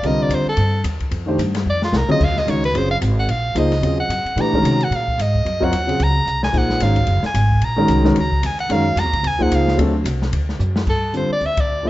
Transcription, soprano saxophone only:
X:1
M:4/4
L:1/8
Q:"Swing" 1/4=222
K:Fmix
V:1 name="Soprano saxophone"
e d c A3 z2 | z4 d F B e | [K:Ebdor] f e d _c =c f z g | f2 e3 g3 |
b3 g f2 e2- | e g3 b3 a | g2 f3 a3 | b3 z b2 a g |
f2 b2 a g f2 | z8 | [K:Cdor] A2 c d =e d2 z |]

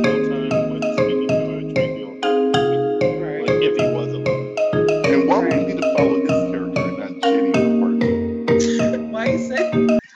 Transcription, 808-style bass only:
X:1
M:4/4
L:1/16
Q:1/4=96
K:Fm
V:1 name="808-style bass" clef=bass
A,,,3 A,,,2 z B,,, z A,,,3 A,,, z4 | F,,,2 z A,,,2 z A,,, z F,,,3 F,,, z2 A,,,2 | B,,,3 B,,,2 z C,, z B,,,3 B,,, z4 | E,,2 z F,,2 z F,, z E,,3 E,, z2 G,,,2 |]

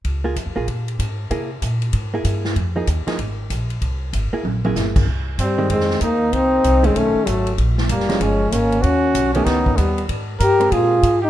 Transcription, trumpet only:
X:1
M:4/4
L:1/16
Q:"Swing" 1/4=191
K:Cphr
V:1 name="Trumpet"
z16 | z16 | z16 | z16 |
[K:Fm] z4 C4 C4 E4 | E6 C2 ^C4 =A,3 z | z4 B,4 D4 D4 | ^F6 D2 E4 =B,3 z |
z4 B4 A6 G2 |]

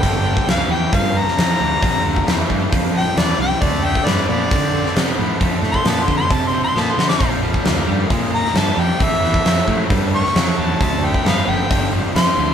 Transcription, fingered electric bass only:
X:1
M:4/4
L:1/8
Q:1/4=134
K:Dm
V:1 name="Fingered electric bass" clef=bass
G,,,2 C,, E,, G,,2 F,, D,, | B,,, D,, E,, G,, F,,2 E,, C,, | D,,2 G,, B,, D,2 C, A,, | F,, A,, B,, D, C,2 B,, D, |
B,,,2 D,, G,, B,,2 G,, F,, | A,,, E,, F,, A,, G,,2 F,, E,, | D,,2 G,, ^F,,, G,,,2 =F,, D,, |]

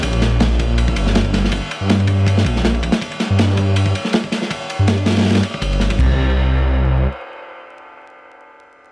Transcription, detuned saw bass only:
X:1
M:4/4
L:1/16
Q:"Swing 16ths" 1/4=161
K:Gm
V:1 name="Detuned saw bass" clef=bass
B,,,8- B,,,2 G,,,6- | G,,, z2 G,,6- G,, B,,,2 B,,,3 z | z3 G,,6- G,, z6 | z3 G,,6- G,, z2 G,,,4 |
C,,12 z4 | z16 |]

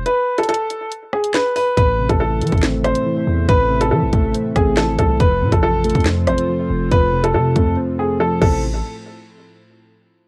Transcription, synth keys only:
X:1
M:4/4
L:1/8
Q:1/4=140
K:Am
V:1 name="Synth keys" clef=bass
z8 | A,, C, E, A, C2 E,2 | A,, C, E, A, C2 E,2 | F,, C, F, A, C2 F,2 |
F,, C, F, A, C2 F, [C,E,A,C] | z8 |]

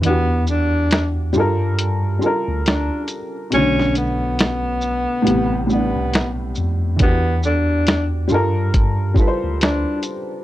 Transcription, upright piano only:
X:1
M:4/4
L:1/8
Q:"Swing 16ths" 1/4=69
K:Em
V:1 name="Upright piano"
[E,DFG]3 [G,=FA_B]2 [G,FAB]2 z | [B,,D,A,^C]3 z [A,,=C,G,B,] [A,,G,B,D]2 z | [E,DFG]3 [G,=FA_B]2 [G,FA=Bc]2 z |]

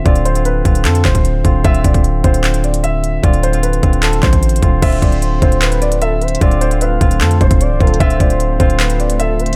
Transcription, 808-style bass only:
X:1
M:4/4
L:1/16
Q:1/4=151
K:Ddor
V:1 name="808-style bass" clef=bass
D,,,6 D,,,2 F,,2 D,,,4 D,,,2 | D,,,2 D,,,4 D,,,8- D,,,2 | D,,,6 D,,,4 A,,,4 D,,,2 | D,,,2 D,,,4 D,,,8- D,,,2 |
D,,,6 D,,,2 F,,2 D,,, D,,,2 C,,, D,,,2 | D,,,2 D,,,4 D,,,8- D,,,2 |]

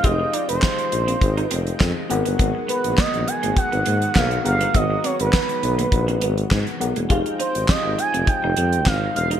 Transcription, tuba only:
X:1
M:4/4
L:1/16
Q:1/4=102
K:Ablyd
V:1 name="Tuba" clef=bass
F,,,2 z F,,, z2 B,,,2 A,,,2 F,,,2 F,, z A,,, G,,, | A,,, z2 B,,, z B,,, z A,,, z A,,, A,,2 _C,,2 G,,,2 | A,,,2 z A,,, z2 _C,,2 B,,,2 A,,,2 A,, z C,, =E,,, | F,,, z2 A,,, z A,,, z F,,, z F,,, F,,2 A,,,2 =E,,,2 |]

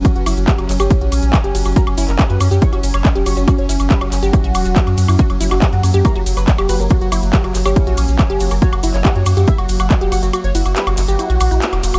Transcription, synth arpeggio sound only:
X:1
M:4/4
L:1/16
Q:1/4=140
K:F#
V:1 name="Synth arpeggio sound"
F z =E z =G F z G E F z3 G F F | F z =E z =G F z G E F z3 G F F | F z =E z =G F z G E F z F z2 f E | F z =E z =G F z G E F z3 G F A |
F z =E z =G F z G E F z3 G F A | F z =E z =G F z G E F z3 G F A | F z =E z =G F z G E F z E z2 F F |]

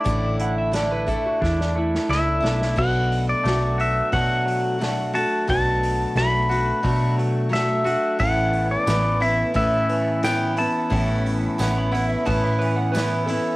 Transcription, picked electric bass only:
X:1
M:4/4
L:1/8
Q:1/4=88
K:Bm
V:1 name="Picked electric bass" clef=bass
A,,,4 E,,2 C,, B,,, | B,,,2 B,,,2 B,,4 | B,,,2 B,,,2 B,,4 | A,,,2 A,,,2 A,,4 |
A,,,2 A,,,2 A,,4 |]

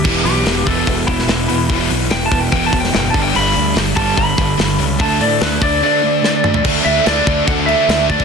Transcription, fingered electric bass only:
X:1
M:4/4
L:1/8
Q:1/4=146
K:Dmix
V:1 name="Fingered electric bass" clef=bass
E,,, B,,, E,,, E,,, E,,, E,,, E,,, E,, | E,,, B,,, E,,, E,,, E,,, E,,, F,,, G,,, | G,,, D,, G,,, G,,, G,,, G,,, G,,, ^C,, | D,, A,, D,, D,, z4 |
D,, D,, D,, D,, D,,2 D,,2 |]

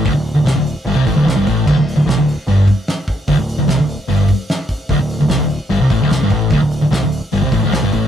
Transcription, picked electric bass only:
X:1
M:4/4
L:1/16
Q:1/4=149
K:Clyd
V:1 name="Picked electric bass" clef=bass
D,,, D,,,2 D,,, C,, D,,,2 z G,,, C,, A,,, D,,, C,, G,,, A,,,2 | D,,, D,,,2 D,,, C,, D,,,2 z G,,,2 z6 | D,,, D,,,2 D,,, C,, D,,,2 z G,,,2 z6 | D,,, D,,,2 D,,, C,, D,,,2 z G,,, C,, A,,, D,,, C,, G,,, A,,,2 |
D,,, D,,,2 D,,, C,, D,,,2 z G,,, C,, A,,, D,,, C,, G,,, A,,,2 |]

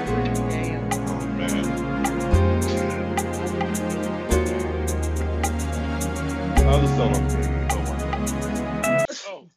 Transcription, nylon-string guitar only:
X:1
M:4/4
L:1/8
Q:"Swing 16ths" 1/4=106
K:Bbm
V:1 name="Nylon-string guitar"
[B,DFAc]8 | [A,EF=Gc]6- [A,EFGc] [B,EF_Gd]- | [B,EFGd]6- [B,EFGd] [_CE_FAd]- | [_CE_FAd]8 |]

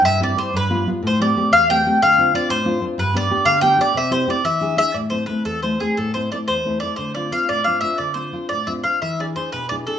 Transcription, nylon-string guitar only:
X:1
M:6/8
L:1/8
Q:3/8=120
K:C
V:1 name="Nylon-string guitar"
G,, [G,CE] [G,CE] G,, [G,B,F] [G,B,F] | A,, [A,CG] [A,CG] E,, [A,CG] [A,CG] | D, [CDF] [CDF] A,, [CDF] [CDF] | G,, [B,DG] [B,DG] D, [B,DG] [B,DG] |
C, [CEG] [CEG] E, [DE^G] [DEG] | [K:Am] A,, [A,CE] [A,CE] E,, [A,CE] [A,CE] | A,, [A,CE] [A,CE] E,, [A,CE] [A,CE] | D, [CDF] [CDF] A,, [CDF] [CDF] |
D, [CDF] [CDF] A,, [CDF] [CDF] | E, [DE^G] [DEG] B,, [DEG] [DEG] |]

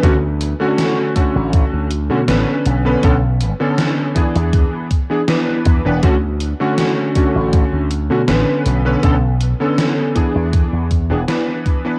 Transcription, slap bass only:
X:1
M:4/4
L:1/16
Q:1/4=80
K:Dlyd
V:1 name="Slap bass" clef=bass
D,,3 z4 A,,, z D,,2 B,, A,,, z B,,, z | B,,,3 z4 E,, z6 E,, E,,, | D,,3 z4 A,,, z D,,2 B,, A,,, z B,,, z | B,,,3 z4 E,, z E,,2 E,,, z4 |]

